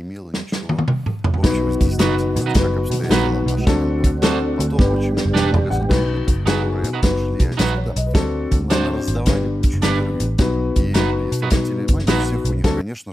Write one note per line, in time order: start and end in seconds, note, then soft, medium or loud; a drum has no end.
0.34 snare medium
0.52 snare medium
0.69 high tom medium
0.79 high tom medium
0.88 mid tom medium
1.06 mid tom medium
1.24 floor tom loud
1.34 floor tom medium
1.43 1.74 B1 loud
1.43 2.32 B2 medium
1.43 3.66 F#3 medium
1.43 1.84 B3 medium
1.43 3.66 B3 medium
1.43 1.84 D#4 medium
1.43 3.66 D#4 medium
1.43 1.84 F#4 medium
1.43 3.65 F#4 medium
1.43 1.84 B4 loud
1.43 kick loud
1.43 snare loud
1.43 closed hi-hat medium
1.80 1.96 F#1 medium
1.80 kick medium
1.80 closed hi-hat medium
1.80 muted conga soft
1.98 2.38 F#1 medium
1.98 2.40 B3 medium
1.98 2.40 D#4 medium
1.98 2.14 D#4 medium
1.98 2.40 F#4 medium
1.98 2.14 F#4 medium
1.98 2.40 B4 loud
1.98 2.15 B4 medium
1.98 snare loud
1.98 closed hi-hat medium
1.98 high conga medium
2.36 2.52 B2 loud
2.36 closed hi-hat medium
2.36 low conga medium
2.46 2.53 D#4 soft
2.46 2.52 F#4 soft
2.46 2.52 B4 medium
2.54 2.85 F#1 medium
2.54 2.96 B3 medium
2.54 2.96 D#4 medium
2.54 2.96 F#4 medium
2.54 2.96 B4 medium
2.54 kick medium
2.54 snare loud
2.54 closed hi-hat medium
2.54 muted conga soft
2.90 3.07 B2 medium
2.90 closed hi-hat medium
2.90 muted conga soft
2.90 low conga soft
3.03 snare soft
3.09 3.41 A#1 medium
3.09 3.51 B3 medium
3.09 3.51 D#4 medium
3.09 3.26 D#4 medium
3.09 3.51 F#4 medium
3.09 3.26 F#4 medium
3.09 3.52 B4 medium
3.09 3.26 B4 medium
3.09 snare loud
3.09 closed hi-hat medium
3.09 high conga medium
3.46 3.63 B1 loud
3.46 closed hi-hat medium
3.58 high conga medium
3.66 4.56 D2 loud
3.66 4.56 D3 medium
3.66 4.78 A3 medium
3.66 4.07 C4 loud
3.66 4.77 C4 medium
3.66 4.08 D4 medium
3.66 5.88 D4 medium
3.66 4.07 F#4 medium
3.66 4.77 F#4 medium
3.66 4.08 A4 loud
3.66 kick loud
3.66 snare loud
3.66 closed hi-hat medium
4.04 kick medium
4.04 closed hi-hat medium
4.04 muted conga soft
4.22 4.63 C4 medium
4.22 4.63 D4 medium
4.22 4.37 D4 medium
4.22 4.63 F#4 medium
4.22 4.38 F#4 medium
4.22 4.63 A4 medium
4.22 4.38 C5 medium
4.22 snare loud
4.22 closed hi-hat medium
4.22 high conga medium
4.59 4.75 D2 medium
4.59 closed hi-hat medium
4.78 5.17 G1 medium
4.78 5.67 G2 medium
4.78 5.90 G3 medium
4.78 5.19 B3 medium
4.78 5.90 B3 medium
4.78 5.19 D4 medium
4.78 5.19 G4 medium
4.78 5.90 G4 medium
4.78 5.20 B4 medium
4.78 kick medium
4.78 snare medium
4.78 muted conga medium
5.17 snare medium
5.17 muted conga soft
5.25 5.33 F#1 medium
5.34 5.65 E1 medium
5.34 5.49 D4 medium
5.34 5.49 G4 medium
5.34 5.50 B4 medium
5.34 snare medium
5.34 high conga medium
5.52 5.70 D5 medium
5.52 floor tom loud
5.70 5.87 A1 medium
5.70 5.80 F#5 medium
5.80 6.07 G5 medium
5.80 high conga medium
5.89 6.21 B1 loud
5.89 6.79 B2 medium
5.89 6.31 B3 medium
5.89 6.31 D#4 medium
5.89 6.31 F#4 medium
5.89 6.31 B4 medium
5.89 kick medium
5.89 snare loud
5.89 crash medium
6.27 6.43 F#1 medium
6.27 kick medium
6.27 closed hi-hat medium
6.46 6.85 F#1 medium
6.46 6.87 B3 medium
6.46 6.61 D#4 medium
6.46 6.88 D#4 medium
6.46 6.61 F#4 medium
6.46 6.88 F#4 medium
6.46 6.88 G#4 medium
6.46 6.62 B4 medium
6.46 snare loud
6.46 closed hi-hat medium
6.83 6.99 B2 medium
6.83 closed hi-hat medium
6.93 7.00 D#4 soft
6.93 7.00 F#4 medium
6.93 6.99 B4 medium
7.02 7.33 F#1 medium
7.02 7.43 B3 medium
7.02 7.44 D#4 medium
7.02 7.44 F#4 medium
7.02 7.44 B4 medium
7.02 kick medium
7.02 snare loud
7.02 closed hi-hat medium
7.39 7.55 B2 medium
7.39 kick medium
7.39 closed hi-hat medium
7.51 snare soft
7.57 7.89 A#1 medium
7.57 7.73 D#4 medium
7.57 7.73 F#4 medium
7.57 7.76 B4 medium
7.57 7.74 B4 medium
7.57 snare medium
7.57 closed hi-hat medium
7.77 7.95 C#5 medium
7.96 8.15 B1 medium
7.96 8.06 D#5 medium
7.96 closed hi-hat medium
8.06 8.33 B4 medium
8.14 8.45 D2 loud
8.14 9.04 D3 medium
8.14 8.55 C4 medium
8.14 8.55 D4 medium
8.14 8.55 F#4 medium
8.14 8.56 A4 loud
8.14 kick loud
8.14 snare loud
8.14 closed hi-hat medium
8.51 8.98 D2 medium
8.51 kick medium
8.51 closed hi-hat medium
8.70 9.11 C4 medium
8.70 8.85 D4 medium
8.70 9.11 D4 medium
8.70 9.12 F#4 medium
8.70 8.86 F#4 medium
8.70 9.12 C5 medium
8.70 8.86 C5 medium
8.70 snare loud
8.70 closed hi-hat medium
9.07 9.24 G#1 medium
9.07 closed hi-hat medium
9.26 9.65 G1 medium
9.26 10.16 G2 medium
9.26 9.67 B3 medium
9.26 9.67 D4 medium
9.26 9.68 G4 medium
9.26 9.68 B4 medium
9.26 kick medium
9.26 snare loud
9.26 closed hi-hat medium
9.63 kick medium
9.63 closed hi-hat medium
9.74 9.81 F#1 medium
9.82 10.14 G1 medium
9.82 10.23 B3 medium
9.82 9.97 D4 medium
9.82 10.24 D4 medium
9.82 10.24 G4 medium
9.82 9.98 G4 medium
9.82 10.24 B4 medium
9.82 9.98 B4 medium
9.82 snare medium
9.82 closed hi-hat medium
10.20 10.36 A1 medium
10.20 closed hi-hat medium
10.38 10.69 B1 loud
10.38 11.28 B2 medium
10.38 10.80 B3 medium
10.38 10.80 D#4 medium
10.38 10.80 F#4 medium
10.38 10.80 B4 loud
10.38 kick loud
10.38 snare loud
10.38 closed hi-hat medium
10.76 10.92 F#1 medium
10.76 kick medium
10.76 closed hi-hat medium
10.94 11.26 F#1 medium
10.94 11.36 B3 medium
10.94 11.09 D#4 medium
10.94 11.36 D#4 medium
10.94 11.10 F#4 medium
10.94 11.36 F#4 medium
10.94 11.10 B4 medium
10.94 11.37 B4 medium
10.94 snare loud
10.94 closed hi-hat medium
11.32 11.48 B2 medium
11.32 closed hi-hat medium
11.42 11.49 D#4 soft
11.42 11.48 F#4 soft
11.42 11.48 B4 medium
11.50 11.82 B2 loud
11.50 11.92 B3 medium
11.50 11.92 D#4 medium
11.50 11.92 F#4 medium
11.50 11.93 B4 medium
11.50 kick medium
11.50 snare loud
11.50 closed hi-hat medium
11.88 12.04 F#1 medium
11.88 kick medium
11.88 closed hi-hat medium
11.99 snare soft
12.07 12.37 A#1 medium
12.07 12.48 B3 medium
12.07 12.22 D#4 medium
12.07 12.49 D#4 medium
12.07 12.22 F#4 medium
12.07 12.49 F#4 medium
12.07 12.49 B4 medium
12.07 12.23 B4 medium
12.07 snare medium
12.07 closed hi-hat medium
12.45 12.60 B1 medium
12.45 closed hi-hat medium
12.64 12.81 D2 loud
12.64 12.81 D3 medium
12.64 12.81 C4 medium
12.64 12.81 D4 medium
12.64 12.81 F#4 medium
12.64 12.81 A4 loud
12.64 kick medium
12.64 snare loud
12.64 closed hi-hat medium